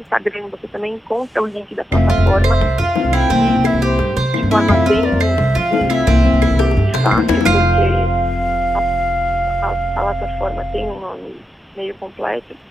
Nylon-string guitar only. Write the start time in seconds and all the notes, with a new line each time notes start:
1.92 C3 E3 A3 C4 F4
2.10 A3 C4
2.61 muted nylon-string guitar stroke
2.95 E3 A3 C4 F4
3.13 E3 A3 C4 F4
3.30 C3 E3 A#3 C4 E4
3.47 E3 A#3 C4 E4
3.99 muted nylon-string guitar stroke
4.34 E3 A#3 C4 E4
4.51 E3 A#3 C4 E4
4.68 C3 E3 A3 C4 F4
4.86 A3 C4
5.37 muted nylon-string guitar stroke
5.71 E3 A3 C4 F4
5.89 E3 A3 C4 F4
6.06 C3 E3 A#3 C4 E4
6.24 E3 A#3 C4 E4
6.76 muted nylon-string guitar stroke
7.11 E3 A#3 C4 E4
7.28 E3 A#3 C4 E4
7.45 F2 C3 A3 C4 F4